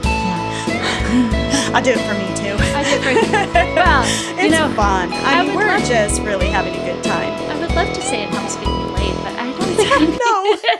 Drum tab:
CC |x-x-x-x-x-x-x-x-|x-x-x-x-x-x-x-x-|x-x-x-x-x-x-x-x-|x-x-x-x-x-x-x-x-|
SD |----o-------oo--|----o-------o---|----o-------o--o|----o-------o--o|
BD |o-----o-o-------|o-----o-o-----o-|------o-o-------|o-----o-o-------|